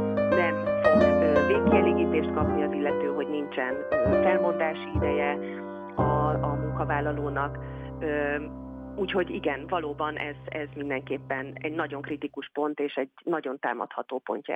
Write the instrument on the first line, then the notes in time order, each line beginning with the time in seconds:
grand piano
Already playing: G#2 G#3 C4 D#4
0.17 D5
0.32 C5
0.66 D5
0.84 D#5
0.93 F2 G#3 D4
0.99 F4 D5
1.36 C5
1.54 A#4
1.65 F2 G#3 D4
1.70 F4 G#4
2.41 G2 G3
2.45 D4 F4 G4
2.89 B4
3.71 C5
3.92 D#5
4.05 G2 G3 D4
4.11 F4 D5
4.95 G2 G3 D4
5.00 F4 B4
5.98 C2 G2 G3 C4 D#4 G4 C5